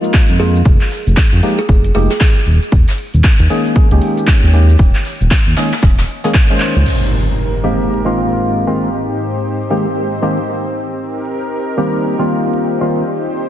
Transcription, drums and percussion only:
0.04 closed hi-hat soft
0.04 shaker medium
0.14 kick loud
0.14 snare loud
0.14 clap loud
0.14 closed hi-hat medium
0.14 tambourine medium
0.14 shaker medium
0.29 closed hi-hat soft
0.29 shaker soft
0.40 open hi-hat medium
0.40 tambourine medium
0.56 shaker medium
0.65 kick loud
0.65 closed hi-hat medium
0.65 tambourine medium
0.65 shaker medium
0.81 clap soft
0.81 closed hi-hat medium
0.81 shaker soft
0.91 snare soft
0.91 open hi-hat loud
0.91 tambourine medium
1.07 closed hi-hat soft
1.07 shaker medium
1.16 kick loud
1.16 snare loud
1.16 clap loud
1.16 closed hi-hat medium
1.16 tambourine medium
1.16 shaker medium
1.33 closed hi-hat medium
1.33 shaker soft
1.43 open hi-hat medium
1.43 tambourine medium
1.59 closed hi-hat soft
1.59 shaker medium
1.69 kick loud
1.69 closed hi-hat medium
1.69 tambourine medium
1.69 shaker medium
1.84 closed hi-hat medium
1.84 shaker soft
1.95 open hi-hat medium
1.95 tambourine medium
2.10 snare medium
2.10 closed hi-hat soft
2.10 shaker medium
2.20 kick loud
2.20 snare loud
2.20 clap loud
2.20 closed hi-hat medium
2.20 tambourine medium
2.20 shaker medium
2.36 closed hi-hat soft
2.36 shaker soft
2.46 open hi-hat medium
2.46 tambourine medium
2.63 shaker medium
2.72 kick loud
2.72 closed hi-hat medium
2.72 tambourine medium
2.72 shaker medium
2.88 snare medium
2.88 closed hi-hat medium
2.88 shaker soft
2.98 open hi-hat loud
2.98 tambourine medium
3.14 closed hi-hat soft
3.14 shaker medium
3.24 kick loud
3.24 snare loud
3.24 clap loud
3.24 closed hi-hat medium
3.24 tambourine medium
3.24 shaker medium
3.39 closed hi-hat soft
3.39 shaker soft
3.50 open hi-hat medium
3.50 tambourine medium
3.65 closed hi-hat soft
3.65 shaker medium
3.76 kick loud
3.76 closed hi-hat medium
3.76 tambourine medium
3.76 shaker medium
3.91 closed hi-hat medium
3.91 shaker soft
4.01 open hi-hat loud
4.01 tambourine medium
4.17 closed hi-hat soft
4.17 shaker medium
4.27 kick loud
4.27 snare loud
4.27 clap loud
4.27 closed hi-hat medium
4.27 tambourine medium
4.27 shaker medium
4.43 closed hi-hat medium
4.43 shaker soft
4.53 open hi-hat medium
4.53 tambourine medium
4.70 shaker medium
4.79 kick loud
4.79 closed hi-hat medium
4.79 tambourine medium
4.79 shaker medium
4.95 clap soft
4.95 closed hi-hat medium
4.95 shaker soft
5.05 snare soft
5.05 open hi-hat loud
5.05 tambourine medium
5.21 closed hi-hat soft
5.21 shaker medium
5.31 kick loud
5.31 snare loud
5.31 clap loud
5.31 closed hi-hat medium
5.31 tambourine medium
5.31 shaker medium
5.47 closed hi-hat medium
5.47 shaker soft
5.57 snare loud
5.57 open hi-hat medium
5.57 tambourine medium
5.72 snare loud
5.72 closed hi-hat soft
5.72 tambourine medium
5.72 shaker medium
5.82 kick loud
5.82 snare loud
5.82 closed hi-hat medium
5.82 shaker medium
5.98 snare medium
5.98 closed hi-hat medium
5.98 tambourine medium
5.98 shaker soft
6.08 open hi-hat loud
6.08 tambourine medium
6.24 snare medium
6.24 closed hi-hat soft
6.24 shaker medium
6.34 kick loud
6.34 snare loud
6.34 clap loud
6.34 closed hi-hat medium
6.34 tambourine medium
6.34 shaker medium
6.50 closed hi-hat medium
6.50 shaker soft
6.60 clap medium
6.60 open hi-hat medium
6.60 tambourine medium
6.76 closed hi-hat soft
6.76 shaker medium
6.86 crash medium

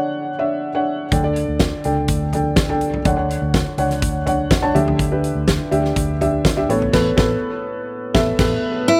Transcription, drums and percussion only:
1.12 kick loud
1.12 closed hi-hat medium
1.36 closed hi-hat medium
1.59 kick medium
1.59 snare medium
1.59 closed hi-hat medium
1.84 closed hi-hat medium
2.08 kick medium
2.08 closed hi-hat loud
2.33 closed hi-hat medium
2.33 floor tom medium
2.56 kick loud
2.56 snare medium
2.56 closed hi-hat medium
2.69 floor tom medium
2.81 closed hi-hat medium
2.94 floor tom medium
3.05 kick loud
3.05 closed hi-hat medium
3.30 closed hi-hat medium
3.54 kick medium
3.54 snare medium
3.54 closed hi-hat medium
3.78 closed hi-hat medium
3.91 snare soft
3.91 closed hi-hat soft
4.02 kick loud
4.02 closed hi-hat medium
4.27 closed hi-hat medium
4.27 floor tom medium
4.51 kick loud
4.51 snare loud
4.51 closed hi-hat medium
4.63 floor tom medium
4.76 closed hi-hat medium
4.88 floor tom medium
4.99 kick medium
4.99 closed hi-hat medium
5.24 closed hi-hat medium
5.48 kick medium
5.48 snare loud
5.48 closed hi-hat medium
5.72 closed hi-hat medium
5.85 snare soft
5.96 kick medium
5.96 closed hi-hat loud
6.21 closed hi-hat medium
6.21 floor tom medium
6.45 kick loud
6.45 snare medium
6.45 closed hi-hat medium
6.57 floor tom soft
6.70 closed hi-hat medium
6.82 floor tom medium
6.93 kick medium
6.93 snare medium
6.93 crash medium
7.18 kick loud
7.18 snare loud
8.15 kick loud
8.15 snare loud
8.39 kick loud
8.39 snare loud
8.39 crash medium

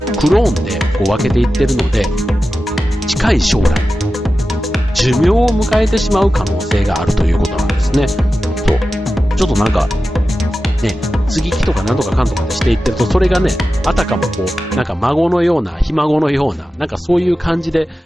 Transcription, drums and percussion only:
0.07 closed hi-hat medium
0.07 high tom medium
0.14 closed hi-hat medium
0.21 closed hi-hat medium
0.26 closed hi-hat medium
0.32 kick loud
0.46 mid tom medium
0.46 cabasa soft
0.56 cross-stick soft
0.56 closed hi-hat loud
0.70 cabasa medium
0.81 finger snap loud
0.81 kick loud
0.81 high woodblock medium
0.95 cross-stick medium
1.06 closed hi-hat loud
1.19 mid tom medium
1.19 high tom medium
1.19 cabasa medium
1.30 kick loud
1.44 cross-stick soft
1.44 high woodblock medium
1.55 closed hi-hat loud
1.69 cabasa medium
1.79 finger snap loud
1.79 kick loud
1.93 cross-stick soft
1.93 cabasa soft
2.04 closed hi-hat medium
2.04 high woodblock medium
2.18 cabasa medium
2.29 kick loud
2.29 cross-stick medium
2.42 mid tom medium
2.42 cabasa soft
2.53 closed hi-hat loud
2.67 cabasa medium
2.67 high woodblock medium
2.78 finger snap loud
2.78 kick loud
2.78 cross-stick soft
2.91 cabasa soft
3.02 closed hi-hat loud
3.16 mid tom medium
3.16 cabasa medium
3.27 kick loud
3.27 cross-stick soft
3.27 high woodblock medium
3.41 high tom medium
3.52 closed hi-hat loud
3.65 cross-stick medium
3.65 cabasa medium
3.76 finger snap loud
3.76 kick loud
3.90 cabasa soft
3.90 high woodblock medium
4.01 closed hi-hat loud
4.14 cross-stick soft
4.14 cabasa medium
4.25 kick loud
4.39 mid tom medium
4.39 cabasa soft
4.50 closed hi-hat loud
4.50 high woodblock medium
4.64 cross-stick soft
4.64 cabasa medium
4.74 finger snap medium
4.74 kick loud
4.99 cross-stick medium
4.99 closed hi-hat loud
5.13 mid tom medium
5.13 high tom medium
5.13 cabasa medium
5.13 high woodblock medium
5.24 kick loud
5.48 cross-stick soft
5.48 closed hi-hat loud
5.62 cabasa medium
5.73 finger snap medium
5.73 kick loud
5.73 high woodblock medium
5.86 cabasa soft
5.97 cross-stick soft
5.97 closed hi-hat loud
6.11 cabasa medium
6.22 kick loud
6.36 cross-stick medium
6.36 mid tom medium
6.36 cabasa soft
6.36 high woodblock medium
6.47 closed hi-hat loud
6.60 cabasa medium
6.71 finger snap medium
6.71 kick loud
6.85 cross-stick soft
6.85 cabasa soft
6.96 closed hi-hat medium
6.96 high woodblock medium
7.09 mid tom medium
7.09 cabasa medium
7.20 kick loud
7.34 cross-stick soft
7.34 high tom medium
7.45 closed hi-hat loud
7.59 cabasa medium
7.59 high woodblock medium
7.70 finger snap medium
7.70 kick loud
7.70 cross-stick medium
7.83 cabasa soft
7.94 closed hi-hat loud
8.08 cabasa medium
8.19 kick loud
8.32 mid tom medium
8.32 cabasa soft
8.43 cross-stick soft
8.43 closed hi-hat medium
8.57 cabasa medium
8.68 finger snap medium
8.68 kick loud
8.68 high woodblock medium
8.82 cross-stick medium
8.93 closed hi-hat loud
9.06 mid tom medium
9.06 high tom medium
9.06 cabasa medium
9.17 kick loud
9.31 cross-stick soft
9.31 high woodblock medium
9.42 closed hi-hat loud
9.55 cabasa medium
9.66 finger snap medium
9.66 kick loud
9.80 cross-stick soft
9.80 cabasa soft
9.91 closed hi-hat medium
9.91 high woodblock medium
10.05 cabasa medium
10.15 kick loud
10.15 cross-stick medium
10.29 mid tom medium
10.29 cabasa soft
10.40 closed hi-hat medium
10.54 cabasa medium
10.54 high woodblock medium
10.65 finger snap medium
10.65 kick loud
10.65 cross-stick soft
10.78 cabasa soft
10.89 closed hi-hat medium
11.03 mid tom medium
11.03 cabasa medium
11.14 kick loud
11.14 cross-stick soft
11.14 high woodblock medium
11.27 high tom medium
11.38 closed hi-hat medium
11.52 cross-stick medium
11.52 cabasa medium
11.63 finger snap medium
11.63 kick loud
11.77 cabasa soft
11.77 high woodblock medium
11.88 closed hi-hat medium
12.01 cross-stick soft
12.01 cabasa medium
12.12 kick loud
12.26 mid tom medium
12.26 cabasa soft
12.37 closed hi-hat medium
12.37 high woodblock medium
12.50 cross-stick soft
12.50 cabasa medium
12.61 finger snap medium
12.61 kick loud
12.86 cross-stick medium
12.86 closed hi-hat medium
13.00 mid tom medium
13.00 high tom medium
13.00 cabasa medium
13.00 high woodblock medium
13.11 kick loud
13.35 cross-stick soft
13.35 closed hi-hat medium
13.49 cabasa medium
13.60 finger snap medium
13.60 kick loud
13.60 high woodblock medium
13.73 cabasa soft
13.84 cross-stick soft
13.84 closed hi-hat medium
13.98 cabasa medium
14.23 cross-stick medium
14.23 mid tom medium
14.23 cabasa soft
14.23 high woodblock medium
14.33 closed hi-hat medium
14.47 cabasa medium
14.58 finger snap medium
14.72 cross-stick soft
14.72 cabasa soft

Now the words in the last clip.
クローンでこう分けていってるので、近い将来、寿命を迎えてしまう可能性があるということなんですね。そう。ちょっとなんか、ね、接ぎ木とかなんとかかんとかでしていってると、それがね、あたかもこう、なんか孫のような、ひ孫のような、なんかそういう感じで